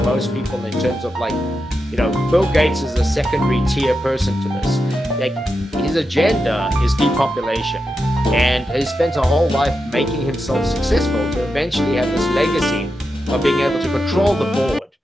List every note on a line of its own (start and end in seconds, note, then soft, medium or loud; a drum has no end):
0.00 0.43 G#2 medium
0.00 0.42 A#2 medium
0.00 0.42 D#3 medium
0.00 0.43 G3 medium
0.00 0.43 G#3 medium
0.00 0.43 D4 medium
0.00 0.42 G#5 medium
0.00 ride medium
0.44 0.85 G2 medium
0.44 hi-hat pedal medium
0.44 ride medium
0.50 0.86 G#5 medium
0.72 0.85 C3 medium
0.72 0.86 F3 medium
0.72 0.86 A#3 medium
0.72 0.86 D#4 medium
0.72 ride medium
0.86 1.27 F2 medium
0.90 1.15 G5 medium
1.15 1.67 A#5 medium
1.28 1.69 D#2 medium
1.28 1.53 C3 medium
1.28 1.53 F3 medium
1.28 1.54 A#3 medium
1.28 1.54 D#4 medium
1.28 ride medium
1.71 2.11 D2 loud
1.71 hi-hat pedal medium
1.71 ride medium
1.98 2.51 D3 medium
1.98 2.51 G3 medium
1.98 2.52 C4 medium
1.98 2.52 F4 medium
1.98 kick medium
2.12 2.53 C2 medium
2.12 2.40 C6 medium
2.12 ride medium
2.27 snare soft
2.41 2.55 G#5 medium
2.41 snare soft
2.54 2.94 D#2 medium
2.54 2.79 D3 medium
2.54 2.79 G3 medium
2.54 2.79 C4 medium
2.54 2.79 F4 medium
2.54 ride medium
2.59 2.83 A#5 medium
2.84 2.97 D#5 medium
2.96 3.12 D2 loud
2.96 hi-hat pedal medium
2.96 ride medium
3.01 3.24 G5 medium
3.10 3.22 C2 medium
3.22 3.36 G#1 medium
3.22 3.38 A#5 loud
3.22 ride medium
3.37 3.78 C2 medium
3.37 3.62 D3 medium
3.37 3.62 G3 medium
3.37 3.63 C4 medium
3.37 3.63 F4 medium
3.42 3.66 C6 loud
3.65 3.80 G#5 medium
3.65 kick soft
3.79 4.20 D#2 medium
3.79 ride medium
3.83 4.46 A#5 medium
4.20 4.61 G2 loud
4.20 ride medium
4.50 4.64 G5 medium
4.62 5.03 C3 medium
4.62 4.87 D3 medium
4.62 4.88 G3 medium
4.62 4.88 C4 medium
4.62 4.88 F4 medium
4.62 hi-hat pedal soft
4.62 ride medium
4.68 4.91 F5 medium
4.90 5.06 D#5 medium
4.90 snare soft
4.90 ride soft
5.04 5.45 A#2 medium
5.04 ride medium
5.10 5.34 D5 medium
5.36 5.44 F5 medium
5.46 5.61 G2 medium
5.46 hi-hat pedal medium
5.46 ride medium
5.60 5.72 F2 medium
5.72 5.86 D2 medium
5.72 5.86 D3 medium
5.72 5.87 G3 medium
5.72 5.87 C4 medium
5.72 5.87 F4 medium
5.72 ride medium
5.86 6.28 F2 medium
5.86 ride medium
6.16 6.69 D3 medium
6.16 6.70 G3 medium
6.16 6.70 C4 medium
6.16 6.70 F4 medium
6.16 6.31 G5 medium
6.29 6.70 A#1 medium
6.29 ride medium
6.33 6.58 F5 medium
6.59 6.73 A5 medium
6.71 6.96 C2 loud
6.71 hi-hat pedal medium
6.71 ride medium
6.76 7.00 D6 medium
6.98 7.12 D3 medium
6.98 7.13 G3 medium
6.98 7.13 C4 medium
6.98 7.13 F4 loud
6.98 7.14 B5 loud
6.98 snare medium
6.98 ride medium
7.13 7.39 A1 medium
7.13 7.42 C6 loud
7.13 hi-hat pedal medium
7.41 7.57 A#5 medium
7.41 muted upright bass stroke soft
7.55 7.96 A#1 medium
7.55 ride medium
7.60 7.84 A5 medium
7.87 7.99 G5 medium
7.97 8.37 C2 medium
7.97 hi-hat pedal medium
7.97 ride medium
8.03 8.14 A5 medium
8.17 8.28 A#5 medium
8.25 8.38 E3 medium
8.25 8.39 A3 medium
8.25 8.39 D4 medium
8.25 8.39 G4 medium
8.25 snare medium
8.25 ride medium
8.30 8.41 A5 medium
8.38 8.52 D2 medium
8.38 ride medium
8.44 8.68 G5 medium
8.52 8.67 A#1 medium
8.67 8.80 A1 medium
8.67 8.82 F5 medium
8.80 9.22 F2 medium
8.80 ride medium
8.86 8.97 E5 medium
9.01 9.12 F5 loud
9.15 9.26 E5 medium
9.23 9.64 E2 loud
9.23 hi-hat pedal medium
9.23 ride medium
9.30 9.53 D5 medium
9.49 snare medium
9.49 ride medium
9.54 9.98 F5 loud
9.65 10.05 D2 medium
9.65 ride medium
9.92 10.46 F3 medium
9.92 10.46 A#3 medium
9.92 10.47 E4 medium
9.92 10.47 A4 medium
9.92 ride medium
10.06 10.47 A#1 medium
10.06 ride medium
10.34 ride medium
10.48 10.64 A1 medium
10.48 10.89 D3 medium
10.48 10.90 G3 medium
10.48 10.90 C4 soft
10.48 10.90 F4 medium
10.48 10.90 A4 medium
10.48 hi-hat pedal soft
10.54 10.80 A#3 medium
10.63 10.76 F1 medium
10.76 10.90 D1 medium
10.76 10.96 C4 medium
10.76 ride medium
10.90 11.31 D2 medium
10.90 11.54 C3 medium
10.90 11.54 F3 medium
10.90 11.55 A#3 medium
10.90 11.55 E4 soft
10.90 11.55 G4 medium
10.95 11.37 D4 medium
11.32 11.73 A#1 medium
11.32 11.61 A#3 medium
11.32 ride medium
11.73 12.15 G1 medium
11.73 12.14 D3 medium
11.73 12.14 G3 medium
11.73 12.15 C4 medium
11.73 12.15 F4 medium
11.73 12.15 A4 medium
11.73 ride medium
11.78 12.02 D4 medium
12.01 12.20 E4 medium
12.01 snare soft
12.15 12.57 A1 medium
12.15 12.56 D3 medium
12.15 12.57 G3 medium
12.15 12.57 C4 medium
12.15 12.58 F4 medium
12.15 12.60 F4 loud
12.15 12.58 A4 medium
12.15 hi-hat pedal medium
12.15 ride medium
12.44 snare medium
12.44 ride medium
12.58 12.99 A#1 medium
12.58 12.82 D3 medium
12.58 12.83 G3 medium
12.58 12.83 C4 medium
12.58 12.83 F4 medium
12.58 12.83 A4 medium
12.58 ride medium
12.62 12.77 D4 medium
13.00 13.41 D2 medium
13.00 hi-hat pedal medium
13.00 ride medium
13.14 snare soft
13.26 13.81 D3 medium
13.26 13.82 G3 medium
13.26 13.82 C4 medium
13.26 13.82 F4 medium
13.26 13.82 A#4 medium
13.26 snare medium
13.26 ride soft
13.41 13.68 E2 medium
13.41 13.71 F4 medium
13.41 ride medium
13.69 13.89 E4 medium
13.69 muted upright bass stroke soft
13.83 14.25 F2 medium
13.83 ride medium
13.87 14.12 D4 medium
14.11 14.25 D3 medium
14.11 14.31 F3 medium
14.11 14.25 G3 medium
14.11 14.25 C4 medium
14.11 14.26 F4 medium
14.11 14.26 A4 medium
14.26 14.67 G2 medium
14.26 14.56 A3 medium
14.26 hi-hat pedal medium
14.26 ride medium
14.53 14.75 C4 medium
14.53 snare medium
14.53 ride medium
14.68 14.79 A2 medium
14.68 snare soft
14.68 ride medium
14.73 14.79 D4 loud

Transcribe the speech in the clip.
most people in terms of like, you know, Bill Gates is a secondary tier person to this. Like his agenda is depopulation. And he spent a whole life making himself successful to eventually have this legacy of being able to control the board.